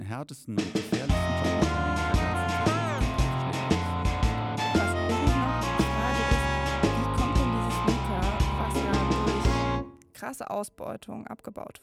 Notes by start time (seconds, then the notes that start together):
0.58 snare
0.75 snare
0.92 snare
1.09 F2 C3 D#5, kick, snare, closed hi-hat
1.44 F2 C3 F3 A3 C4 D#4 F4, snare, closed hi-hat
1.61 D#2 F2 D3 F4, snare, closed hi-hat
1.96 F2 D3, snare, closed hi-hat
2.13 F2 D3 D#4, kick, snare, closed hi-hat
2.34 F4
2.48 F2 D3, snare, closed hi-hat
2.66 F2 A2 C3 F4, snare, closed hi-hat
3.01 F2 C3, kick, snare, closed hi-hat
3.18 F2 C3, kick, snare, closed hi-hat
3.53 F2 C3, snare, closed hi-hat
3.70 F2 D3, snare, closed hi-hat
4.05 F2 D3, kick, snare, closed hi-hat
4.23 F2 A2 D3, kick, snare, closed hi-hat
4.57 F2 D3 A5, snare, closed hi-hat
4.75 F2 C3 F3 A3 C4 D#4 F4 F5, snare, closed hi-hat
4.94 D#5
5.09 F2 C3 A4, snare, closed hi-hat
5.27 A#1 A#2 F3 F4, kick, snare, closed hi-hat
5.46 D#4
5.61 A#2 F3 C#4, snare, closed hi-hat
5.79 C2 A#2 G3 C#4, snare, closed hi-hat
6.14 A#2 G3, snare, closed hi-hat
6.31 C#2 A#2 G3, kick, snare, closed hi-hat
6.66 A#2 G3, snare, closed hi-hat
6.83 G#1 A#2 F3 G#3 A#3 C#4 F4 C5, snare, closed hi-hat
7.18 A#2 F3, kick, snare, closed hi-hat
7.35 A#1 A#2 F3, kick, snare, closed hi-hat
7.69 A#2 F3, snare, closed hi-hat
7.87 C2 A#2 G3, snare, closed hi-hat
8.22 A#2 G3, kick, snare, closed hi-hat
8.40 C#2 A#2 G3, kick, snare, closed hi-hat
8.74 A#2 G3 G#3 A#3 C4 C#4 F4, snare, closed hi-hat
8.93 C2 A#2 F3, snare
9.10 snare
9.27 A#2 F3, snare
9.44 A#1 G#3 A#3 C4 C#4 F4 G#4 C5, kick, crash